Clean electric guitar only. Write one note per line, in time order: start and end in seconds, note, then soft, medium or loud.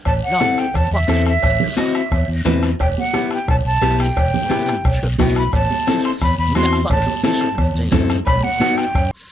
0.41 0.64 C4 medium
0.41 0.65 E4 medium
0.41 0.65 A4 medium
1.08 1.32 C4 medium
1.08 1.32 E4 medium
1.08 1.33 A4 medium
1.77 2.01 C4 medium
1.77 2.01 E4 medium
1.77 2.01 F#4 medium
2.45 2.69 C4 medium
2.45 2.69 E4 medium
2.45 2.69 B4 medium
3.14 3.38 B3 medium
3.14 3.38 E4 medium
3.14 3.38 G4 medium
3.82 4.06 B3 medium
3.82 4.06 E4 medium
3.82 4.06 G4 medium
4.50 4.74 B3 medium
4.50 4.74 E4 medium
4.50 4.75 G4 medium
5.19 5.43 B3 medium
5.19 5.43 E4 medium
5.19 5.43 F#4 medium
5.87 6.11 C4 medium
5.87 6.11 E4 medium
5.87 6.11 A4 medium
6.56 6.79 C4 medium
6.56 6.80 E4 medium
6.56 6.80 F#4 medium
7.24 7.48 C4 medium
7.24 7.48 E4 medium
7.24 7.48 A4 medium
7.92 8.16 C4 medium
7.92 8.16 E4 medium
7.92 8.16 A4 medium
8.60 8.84 B3 medium
8.60 8.84 D#4 medium
8.60 8.85 F#4 medium